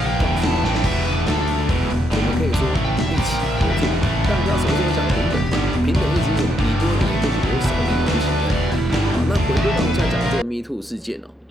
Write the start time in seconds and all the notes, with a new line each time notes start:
Already playing: A#1 A#2 F3 A#3 F4 A#4 F5
0.00 B4 G5
0.20 E1 E2 B2 E3 B3 E4 G4 B4, kick, open hi-hat
0.42 E5 A5, snare, open hi-hat
0.54 snare
0.63 A1 A2 E3 A3 B4 G5, snare
0.75 snare
0.84 E1 E2 B2 E3 G4 E5, kick, open hi-hat, splash
1.05 D4 B4, open hi-hat
1.25 D2 D3 A3 D4 A4 D5, snare, open hi-hat
1.48 open hi-hat
1.69 E1 E2 B2 E3 B3 E4 G4 B4, kick, open hi-hat
1.90 E1 E2 B2, open hi-hat
2.10 G1 G2 D3 G3, snare, open hi-hat
2.32 E1 E2 B2, open hi-hat
2.53 D2 D3 A3 D4, kick, open hi-hat
2.74 A1 A2 E3 A3, kick, open hi-hat
2.83 B4 G5
2.95 E1 E2 B2 G4, snare, open hi-hat
3.00 E5
3.12 B4 G5
3.17 A#1 A#2 F3 A#3 F4 A#4 F5, kick, open hi-hat
3.27 A#4 G5
3.39 A#4 E5, open hi-hat
3.55 A#4 G5
3.60 E1 E2 B2 E3 B3 E4 G4 B4, kick, open hi-hat
3.68 G4 E5
3.81 snare, open hi-hat
3.94 snare
4.02 A1 A2 E3 A3, kick, open hi-hat
4.24 E1 E2 B2 E3 G4 E5, kick, open hi-hat
4.46 D4 B4, open hi-hat
4.66 D2 D3 A3 D4 A4 B4 D5, snare, open hi-hat
4.88 D4 B4, open hi-hat
5.09 E1 E2 B2 E3 B3 E4 G4 B4 D5, kick, open hi-hat
5.31 E1 E2 B2 B3 G4, open hi-hat
5.51 G1 G2 D3 G3, snare, open hi-hat
5.73 E1 E2 B2, open hi-hat
5.95 D2 D3 A3 D4, kick, open hi-hat
6.15 A1 A2 E3 A3, kick, open hi-hat
6.36 E1 E2 B2, snare, open hi-hat
6.58 G1 G2 D3 G3 D4 G4 D5, kick, open hi-hat
6.80 open hi-hat
7.01 A1 A2 E3 A3 E4 A4 E5, kick, open hi-hat
7.22 snare, open hi-hat
7.34 snare
7.43 B1 B2 F#3 B3 E4 G4 B4, kick, open hi-hat
7.63 E1 E2 B2 E3 G4, kick, open hi-hat
7.67 E5
7.85 D4 B4, open hi-hat
8.06 D2 D3 A3 D4 A4 B4 D5, snare, open hi-hat
8.10 D4
8.29 D4 B4, open hi-hat
8.49 E1 E2 B2 E3 B3 E4 G4 B4 D5, kick, open hi-hat
8.71 E1 E2 B2 G3 E4, open hi-hat
8.92 G1 G2 D3 G3, snare, open hi-hat
9.05 snare
9.14 E1 E2 B2, open hi-hat
9.35 D2 D3 A3 D4, kick, open hi-hat
9.55 A1 A2 E3 A3 G4 E5, kick, open hi-hat
9.77 E1 E2 B2 E4 B4, snare, open hi-hat
9.99 A#1 A#2 F3 A#3 F4 A#4 E5, kick, open hi-hat
10.21 F4 A#4, open hi-hat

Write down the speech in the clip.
你告诉我啊！啊，我们可以说一起合作，但不要什么时候讲平等嘛。平等意思是什么？你多一点也不行，我少一点也不行，哎，啊，那回归到我们现在讲的这个 Me Too 事件哦，